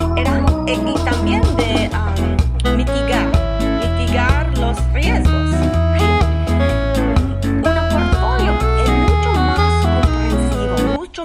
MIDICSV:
0, 0, Header, 1, 6, 480
1, 0, Start_track
1, 0, Time_signature, 4, 2, 24, 8
1, 0, Key_signature, 4, "major"
1, 0, Tempo, 478469
1, 10997, End_track
2, 0, Start_track
2, 0, Title_t, "Tenor saxophone"
2, 0, Program_c, 0, 66
2, 2656, Note_on_c, 0, 59, 83
2, 2755, Note_off_c, 0, 59, 0
2, 2881, Note_on_c, 0, 61, 93
2, 3339, Note_on_c, 0, 64, 91
2, 3354, Note_off_c, 0, 61, 0
2, 4564, Note_off_c, 0, 64, 0
2, 5284, Note_on_c, 0, 63, 88
2, 5546, Note_on_c, 0, 64, 101
2, 5561, Note_off_c, 0, 63, 0
2, 6015, Note_on_c, 0, 68, 118
2, 6030, Note_off_c, 0, 64, 0
2, 6238, Note_on_c, 0, 64, 97
2, 6254, Note_off_c, 0, 68, 0
2, 6604, Note_off_c, 0, 64, 0
2, 6615, Note_on_c, 0, 61, 97
2, 7288, Note_off_c, 0, 61, 0
2, 7679, Note_on_c, 0, 64, 113
2, 8007, Note_on_c, 0, 65, 100
2, 8022, Note_off_c, 0, 64, 0
2, 8167, Note_on_c, 0, 66, 98
2, 8182, Note_off_c, 0, 65, 0
2, 8492, Note_on_c, 0, 68, 95
2, 8507, Note_off_c, 0, 66, 0
2, 8646, Note_on_c, 0, 69, 105
2, 8661, Note_off_c, 0, 68, 0
2, 8913, Note_on_c, 0, 68, 116
2, 8928, Note_off_c, 0, 69, 0
2, 9392, Note_on_c, 0, 66, 103
2, 9408, Note_off_c, 0, 68, 0
2, 9603, Note_off_c, 0, 66, 0
2, 9612, Note_on_c, 0, 68, 110
2, 9880, Note_on_c, 0, 64, 98
2, 9895, Note_off_c, 0, 68, 0
2, 10104, Note_on_c, 0, 63, 94
2, 10119, Note_off_c, 0, 64, 0
2, 10369, Note_on_c, 0, 61, 84
2, 10384, Note_off_c, 0, 63, 0
2, 10579, Note_on_c, 0, 59, 94
2, 10594, Note_off_c, 0, 61, 0
2, 10903, Note_on_c, 0, 61, 98
2, 10918, Note_off_c, 0, 59, 0
2, 10997, Note_off_c, 0, 61, 0
2, 10997, End_track
3, 0, Start_track
3, 0, Title_t, "Tonewheel organ"
3, 0, Program_c, 1, 16
3, 0, Note_on_c, 1, 64, 110
3, 253, Note_on_c, 1, 61, 86
3, 261, Note_off_c, 1, 64, 0
3, 475, Note_on_c, 1, 63, 97
3, 481, Note_off_c, 1, 61, 0
3, 954, Note_on_c, 1, 64, 70
3, 969, Note_off_c, 1, 63, 0
3, 1653, Note_off_c, 1, 64, 0
3, 10997, End_track
4, 0, Start_track
4, 0, Title_t, "Clean electric guitar"
4, 0, Program_c, 2, 27
4, 267, Note_on_c, 2, 56, 76
4, 273, Note_on_c, 2, 59, 94
4, 275, Note_on_c, 2, 64, 89
4, 285, Note_on_c, 2, 68, 100
4, 416, Note_off_c, 2, 56, 0
4, 419, Note_off_c, 2, 59, 0
4, 421, Note_off_c, 2, 64, 0
4, 426, Note_off_c, 2, 68, 0
4, 741, Note_on_c, 2, 56, 80
4, 749, Note_on_c, 2, 59, 80
4, 758, Note_on_c, 2, 64, 83
4, 759, Note_on_c, 2, 68, 83
4, 893, Note_off_c, 2, 56, 0
4, 897, Note_off_c, 2, 59, 0
4, 902, Note_off_c, 2, 64, 0
4, 902, Note_off_c, 2, 68, 0
4, 1216, Note_on_c, 2, 56, 92
4, 1226, Note_on_c, 2, 59, 89
4, 1233, Note_on_c, 2, 64, 84
4, 1233, Note_on_c, 2, 68, 83
4, 1371, Note_off_c, 2, 56, 0
4, 1376, Note_off_c, 2, 59, 0
4, 1379, Note_off_c, 2, 64, 0
4, 1379, Note_off_c, 2, 68, 0
4, 1692, Note_on_c, 2, 56, 69
4, 1700, Note_on_c, 2, 59, 85
4, 1706, Note_on_c, 2, 64, 81
4, 1710, Note_on_c, 2, 68, 80
4, 1849, Note_off_c, 2, 56, 0
4, 1853, Note_off_c, 2, 59, 0
4, 1855, Note_off_c, 2, 64, 0
4, 1858, Note_off_c, 2, 68, 0
4, 2178, Note_on_c, 2, 56, 86
4, 2191, Note_on_c, 2, 64, 82
4, 2192, Note_on_c, 2, 59, 82
4, 2203, Note_on_c, 2, 68, 81
4, 2331, Note_off_c, 2, 56, 0
4, 2338, Note_off_c, 2, 59, 0
4, 2338, Note_off_c, 2, 64, 0
4, 2344, Note_off_c, 2, 68, 0
4, 2647, Note_on_c, 2, 56, 84
4, 2656, Note_on_c, 2, 59, 80
4, 2663, Note_on_c, 2, 64, 104
4, 2668, Note_on_c, 2, 68, 87
4, 2806, Note_off_c, 2, 56, 0
4, 2810, Note_off_c, 2, 59, 0
4, 2813, Note_off_c, 2, 64, 0
4, 2816, Note_off_c, 2, 68, 0
4, 3124, Note_on_c, 2, 57, 84
4, 3132, Note_on_c, 2, 61, 85
4, 3136, Note_on_c, 2, 64, 97
4, 3141, Note_on_c, 2, 69, 88
4, 3284, Note_off_c, 2, 57, 0
4, 3288, Note_off_c, 2, 61, 0
4, 3290, Note_off_c, 2, 64, 0
4, 3292, Note_off_c, 2, 69, 0
4, 3601, Note_on_c, 2, 57, 73
4, 3611, Note_on_c, 2, 61, 75
4, 3617, Note_on_c, 2, 64, 77
4, 3626, Note_on_c, 2, 69, 85
4, 3762, Note_off_c, 2, 57, 0
4, 3767, Note_off_c, 2, 61, 0
4, 3770, Note_off_c, 2, 64, 0
4, 3775, Note_off_c, 2, 69, 0
4, 4092, Note_on_c, 2, 56, 70
4, 4096, Note_on_c, 2, 59, 85
4, 4111, Note_on_c, 2, 64, 83
4, 4112, Note_on_c, 2, 68, 76
4, 4247, Note_off_c, 2, 56, 0
4, 4250, Note_off_c, 2, 59, 0
4, 4257, Note_off_c, 2, 64, 0
4, 4258, Note_off_c, 2, 68, 0
4, 4569, Note_on_c, 2, 56, 74
4, 4579, Note_on_c, 2, 59, 77
4, 4580, Note_on_c, 2, 64, 81
4, 4588, Note_on_c, 2, 68, 97
4, 4726, Note_off_c, 2, 56, 0
4, 4731, Note_off_c, 2, 59, 0
4, 4731, Note_off_c, 2, 64, 0
4, 4735, Note_off_c, 2, 68, 0
4, 5054, Note_on_c, 2, 54, 101
4, 5065, Note_on_c, 2, 59, 82
4, 5073, Note_on_c, 2, 63, 95
4, 5078, Note_on_c, 2, 66, 100
4, 5209, Note_off_c, 2, 54, 0
4, 5214, Note_off_c, 2, 59, 0
4, 5218, Note_off_c, 2, 63, 0
4, 5220, Note_off_c, 2, 66, 0
4, 5527, Note_on_c, 2, 54, 78
4, 5534, Note_on_c, 2, 59, 85
4, 5545, Note_on_c, 2, 63, 88
4, 5546, Note_on_c, 2, 66, 92
4, 5685, Note_off_c, 2, 54, 0
4, 5688, Note_off_c, 2, 59, 0
4, 5694, Note_off_c, 2, 63, 0
4, 5694, Note_off_c, 2, 66, 0
4, 6011, Note_on_c, 2, 56, 76
4, 6024, Note_on_c, 2, 59, 87
4, 6024, Note_on_c, 2, 64, 95
4, 6029, Note_on_c, 2, 68, 92
4, 6167, Note_off_c, 2, 56, 0
4, 6173, Note_off_c, 2, 59, 0
4, 6173, Note_off_c, 2, 64, 0
4, 6176, Note_off_c, 2, 68, 0
4, 6492, Note_on_c, 2, 56, 82
4, 6500, Note_on_c, 2, 59, 94
4, 6504, Note_on_c, 2, 64, 82
4, 6511, Note_on_c, 2, 68, 100
4, 6647, Note_off_c, 2, 56, 0
4, 6651, Note_off_c, 2, 59, 0
4, 6653, Note_off_c, 2, 64, 0
4, 6657, Note_off_c, 2, 68, 0
4, 6980, Note_on_c, 2, 57, 81
4, 6988, Note_on_c, 2, 61, 86
4, 6996, Note_on_c, 2, 64, 98
4, 6999, Note_on_c, 2, 69, 99
4, 7131, Note_off_c, 2, 57, 0
4, 7135, Note_off_c, 2, 61, 0
4, 7139, Note_off_c, 2, 64, 0
4, 7140, Note_off_c, 2, 69, 0
4, 7456, Note_on_c, 2, 57, 79
4, 7464, Note_on_c, 2, 61, 91
4, 7465, Note_on_c, 2, 64, 83
4, 7467, Note_on_c, 2, 69, 87
4, 7609, Note_off_c, 2, 57, 0
4, 7613, Note_off_c, 2, 61, 0
4, 7613, Note_off_c, 2, 64, 0
4, 7614, Note_off_c, 2, 69, 0
4, 7926, Note_on_c, 2, 56, 88
4, 7935, Note_on_c, 2, 59, 84
4, 7943, Note_on_c, 2, 64, 74
4, 7949, Note_on_c, 2, 68, 79
4, 8084, Note_off_c, 2, 56, 0
4, 8088, Note_off_c, 2, 59, 0
4, 8093, Note_off_c, 2, 64, 0
4, 8095, Note_off_c, 2, 68, 0
4, 8406, Note_on_c, 2, 56, 78
4, 8413, Note_on_c, 2, 59, 95
4, 8418, Note_on_c, 2, 64, 93
4, 8425, Note_on_c, 2, 68, 104
4, 8564, Note_off_c, 2, 56, 0
4, 8567, Note_off_c, 2, 59, 0
4, 8570, Note_off_c, 2, 64, 0
4, 8574, Note_off_c, 2, 68, 0
4, 8886, Note_on_c, 2, 54, 85
4, 8898, Note_on_c, 2, 59, 90
4, 8903, Note_on_c, 2, 63, 101
4, 8911, Note_on_c, 2, 66, 100
4, 9044, Note_off_c, 2, 54, 0
4, 9050, Note_off_c, 2, 59, 0
4, 9053, Note_off_c, 2, 63, 0
4, 9056, Note_off_c, 2, 66, 0
4, 9369, Note_on_c, 2, 54, 76
4, 9372, Note_on_c, 2, 59, 74
4, 9379, Note_on_c, 2, 63, 77
4, 9386, Note_on_c, 2, 66, 96
4, 9525, Note_off_c, 2, 54, 0
4, 9527, Note_off_c, 2, 59, 0
4, 9530, Note_off_c, 2, 63, 0
4, 9534, Note_off_c, 2, 66, 0
4, 9855, Note_on_c, 2, 56, 76
4, 9862, Note_on_c, 2, 59, 80
4, 9868, Note_on_c, 2, 64, 84
4, 9881, Note_on_c, 2, 68, 87
4, 10008, Note_off_c, 2, 56, 0
4, 10012, Note_off_c, 2, 59, 0
4, 10015, Note_off_c, 2, 64, 0
4, 10021, Note_off_c, 2, 68, 0
4, 10330, Note_on_c, 2, 56, 86
4, 10339, Note_on_c, 2, 59, 96
4, 10350, Note_on_c, 2, 64, 88
4, 10354, Note_on_c, 2, 68, 99
4, 10486, Note_off_c, 2, 56, 0
4, 10490, Note_off_c, 2, 59, 0
4, 10496, Note_off_c, 2, 64, 0
4, 10498, Note_off_c, 2, 68, 0
4, 10809, Note_on_c, 2, 57, 90
4, 10818, Note_on_c, 2, 61, 84
4, 10820, Note_on_c, 2, 64, 94
4, 10831, Note_on_c, 2, 69, 94
4, 10966, Note_off_c, 2, 57, 0
4, 10970, Note_off_c, 2, 61, 0
4, 10971, Note_off_c, 2, 64, 0
4, 10976, Note_off_c, 2, 69, 0
4, 10997, End_track
5, 0, Start_track
5, 0, Title_t, "Fingered electric bass"
5, 0, Program_c, 3, 33
5, 0, Note_on_c, 3, 28, 106
5, 484, Note_off_c, 3, 28, 0
5, 484, Note_on_c, 3, 35, 96
5, 888, Note_off_c, 3, 35, 0
5, 964, Note_on_c, 3, 28, 89
5, 1368, Note_off_c, 3, 28, 0
5, 1439, Note_on_c, 3, 30, 91
5, 1845, Note_off_c, 3, 30, 0
5, 1926, Note_on_c, 3, 28, 106
5, 2329, Note_off_c, 3, 28, 0
5, 2399, Note_on_c, 3, 35, 93
5, 2883, Note_off_c, 3, 35, 0
5, 2883, Note_on_c, 3, 33, 93
5, 3287, Note_off_c, 3, 33, 0
5, 3357, Note_on_c, 3, 32, 91
5, 3763, Note_off_c, 3, 32, 0
5, 3845, Note_on_c, 3, 28, 109
5, 4247, Note_off_c, 3, 28, 0
5, 4314, Note_on_c, 3, 35, 81
5, 4721, Note_off_c, 3, 35, 0
5, 4803, Note_on_c, 3, 35, 97
5, 5206, Note_off_c, 3, 35, 0
5, 5273, Note_on_c, 3, 39, 102
5, 5681, Note_off_c, 3, 39, 0
5, 5756, Note_on_c, 3, 40, 127
5, 6162, Note_off_c, 3, 40, 0
5, 6238, Note_on_c, 3, 39, 100
5, 6456, Note_off_c, 3, 39, 0
5, 6500, Note_on_c, 3, 40, 83
5, 6684, Note_off_c, 3, 40, 0
5, 6718, Note_on_c, 3, 33, 102
5, 7123, Note_off_c, 3, 33, 0
5, 7193, Note_on_c, 3, 30, 96
5, 7601, Note_off_c, 3, 30, 0
5, 7676, Note_on_c, 3, 28, 99
5, 8082, Note_off_c, 3, 28, 0
5, 8154, Note_on_c, 3, 35, 102
5, 8561, Note_off_c, 3, 35, 0
5, 8636, Note_on_c, 3, 35, 99
5, 9042, Note_off_c, 3, 35, 0
5, 9113, Note_on_c, 3, 39, 99
5, 9521, Note_off_c, 3, 39, 0
5, 9599, Note_on_c, 3, 40, 114
5, 10004, Note_off_c, 3, 40, 0
5, 10072, Note_on_c, 3, 35, 99
5, 10562, Note_off_c, 3, 35, 0
5, 10562, Note_on_c, 3, 33, 92
5, 10965, Note_off_c, 3, 33, 0
5, 10997, End_track
6, 0, Start_track
6, 0, Title_t, "Drums"
6, 0, Note_on_c, 9, 42, 77
6, 98, Note_off_c, 9, 42, 0
6, 251, Note_on_c, 9, 42, 93
6, 351, Note_off_c, 9, 42, 0
6, 475, Note_on_c, 9, 42, 75
6, 476, Note_on_c, 9, 37, 122
6, 477, Note_on_c, 9, 36, 112
6, 575, Note_off_c, 9, 42, 0
6, 576, Note_off_c, 9, 37, 0
6, 577, Note_off_c, 9, 36, 0
6, 739, Note_on_c, 9, 42, 90
6, 840, Note_off_c, 9, 42, 0
6, 954, Note_on_c, 9, 38, 53
6, 1054, Note_off_c, 9, 38, 0
6, 1115, Note_on_c, 9, 38, 62
6, 1216, Note_off_c, 9, 38, 0
6, 1435, Note_on_c, 9, 36, 114
6, 1435, Note_on_c, 9, 38, 66
6, 1535, Note_off_c, 9, 36, 0
6, 1536, Note_off_c, 9, 38, 0
6, 1593, Note_on_c, 9, 38, 92
6, 1694, Note_off_c, 9, 38, 0
6, 1756, Note_on_c, 9, 38, 86
6, 1856, Note_off_c, 9, 38, 0
6, 1917, Note_on_c, 9, 42, 72
6, 2017, Note_off_c, 9, 42, 0
6, 2168, Note_on_c, 9, 42, 95
6, 2269, Note_off_c, 9, 42, 0
6, 2394, Note_on_c, 9, 42, 69
6, 2395, Note_on_c, 9, 36, 120
6, 2395, Note_on_c, 9, 37, 102
6, 2494, Note_off_c, 9, 42, 0
6, 2495, Note_off_c, 9, 36, 0
6, 2495, Note_off_c, 9, 37, 0
6, 2662, Note_on_c, 9, 42, 92
6, 2762, Note_off_c, 9, 42, 0
6, 2877, Note_on_c, 9, 42, 70
6, 2977, Note_off_c, 9, 42, 0
6, 3131, Note_on_c, 9, 42, 109
6, 3231, Note_off_c, 9, 42, 0
6, 3347, Note_on_c, 9, 42, 81
6, 3349, Note_on_c, 9, 37, 105
6, 3352, Note_on_c, 9, 36, 124
6, 3448, Note_off_c, 9, 42, 0
6, 3450, Note_off_c, 9, 37, 0
6, 3452, Note_off_c, 9, 36, 0
6, 3612, Note_on_c, 9, 42, 86
6, 3712, Note_off_c, 9, 42, 0
6, 3827, Note_on_c, 9, 42, 77
6, 3928, Note_off_c, 9, 42, 0
6, 4084, Note_on_c, 9, 42, 96
6, 4184, Note_off_c, 9, 42, 0
6, 4304, Note_on_c, 9, 42, 68
6, 4305, Note_on_c, 9, 37, 102
6, 4308, Note_on_c, 9, 36, 111
6, 4404, Note_off_c, 9, 42, 0
6, 4405, Note_off_c, 9, 37, 0
6, 4409, Note_off_c, 9, 36, 0
6, 4566, Note_on_c, 9, 42, 82
6, 4667, Note_off_c, 9, 42, 0
6, 4780, Note_on_c, 9, 42, 65
6, 4881, Note_off_c, 9, 42, 0
6, 5038, Note_on_c, 9, 42, 101
6, 5138, Note_off_c, 9, 42, 0
6, 5266, Note_on_c, 9, 42, 69
6, 5268, Note_on_c, 9, 36, 120
6, 5268, Note_on_c, 9, 37, 92
6, 5366, Note_off_c, 9, 42, 0
6, 5368, Note_off_c, 9, 36, 0
6, 5368, Note_off_c, 9, 37, 0
6, 5529, Note_on_c, 9, 46, 54
6, 5629, Note_off_c, 9, 46, 0
6, 5635, Note_on_c, 9, 37, 69
6, 5735, Note_off_c, 9, 37, 0
6, 5752, Note_on_c, 9, 42, 78
6, 5852, Note_off_c, 9, 42, 0
6, 6007, Note_on_c, 9, 42, 95
6, 6108, Note_off_c, 9, 42, 0
6, 6230, Note_on_c, 9, 42, 74
6, 6231, Note_on_c, 9, 36, 112
6, 6232, Note_on_c, 9, 37, 109
6, 6331, Note_off_c, 9, 42, 0
6, 6332, Note_off_c, 9, 36, 0
6, 6332, Note_off_c, 9, 37, 0
6, 6489, Note_on_c, 9, 37, 62
6, 6492, Note_on_c, 9, 42, 82
6, 6589, Note_off_c, 9, 37, 0
6, 6593, Note_off_c, 9, 42, 0
6, 6710, Note_on_c, 9, 42, 68
6, 6811, Note_off_c, 9, 42, 0
6, 6966, Note_on_c, 9, 42, 120
6, 7066, Note_off_c, 9, 42, 0
6, 7185, Note_on_c, 9, 42, 80
6, 7187, Note_on_c, 9, 37, 107
6, 7189, Note_on_c, 9, 36, 126
6, 7286, Note_off_c, 9, 42, 0
6, 7287, Note_off_c, 9, 37, 0
6, 7289, Note_off_c, 9, 36, 0
6, 7445, Note_on_c, 9, 42, 88
6, 7546, Note_off_c, 9, 42, 0
6, 7667, Note_on_c, 9, 42, 75
6, 7767, Note_off_c, 9, 42, 0
6, 7926, Note_on_c, 9, 42, 99
6, 8026, Note_off_c, 9, 42, 0
6, 8150, Note_on_c, 9, 36, 114
6, 8151, Note_on_c, 9, 42, 68
6, 8153, Note_on_c, 9, 37, 121
6, 8250, Note_off_c, 9, 36, 0
6, 8252, Note_off_c, 9, 42, 0
6, 8253, Note_off_c, 9, 37, 0
6, 8414, Note_on_c, 9, 42, 83
6, 8514, Note_off_c, 9, 42, 0
6, 8626, Note_on_c, 9, 42, 67
6, 8726, Note_off_c, 9, 42, 0
6, 8885, Note_on_c, 9, 42, 116
6, 8985, Note_off_c, 9, 42, 0
6, 9107, Note_on_c, 9, 42, 81
6, 9109, Note_on_c, 9, 36, 127
6, 9109, Note_on_c, 9, 37, 106
6, 9207, Note_off_c, 9, 42, 0
6, 9209, Note_off_c, 9, 36, 0
6, 9209, Note_off_c, 9, 37, 0
6, 9371, Note_on_c, 9, 42, 90
6, 9471, Note_off_c, 9, 42, 0
6, 9587, Note_on_c, 9, 42, 78
6, 9687, Note_off_c, 9, 42, 0
6, 9845, Note_on_c, 9, 42, 95
6, 9946, Note_off_c, 9, 42, 0
6, 10063, Note_on_c, 9, 42, 72
6, 10064, Note_on_c, 9, 37, 110
6, 10069, Note_on_c, 9, 36, 107
6, 10163, Note_off_c, 9, 42, 0
6, 10164, Note_off_c, 9, 37, 0
6, 10169, Note_off_c, 9, 36, 0
6, 10330, Note_on_c, 9, 42, 89
6, 10431, Note_off_c, 9, 42, 0
6, 10549, Note_on_c, 9, 42, 68
6, 10649, Note_off_c, 9, 42, 0
6, 10805, Note_on_c, 9, 42, 122
6, 10905, Note_off_c, 9, 42, 0
6, 10997, End_track
0, 0, End_of_file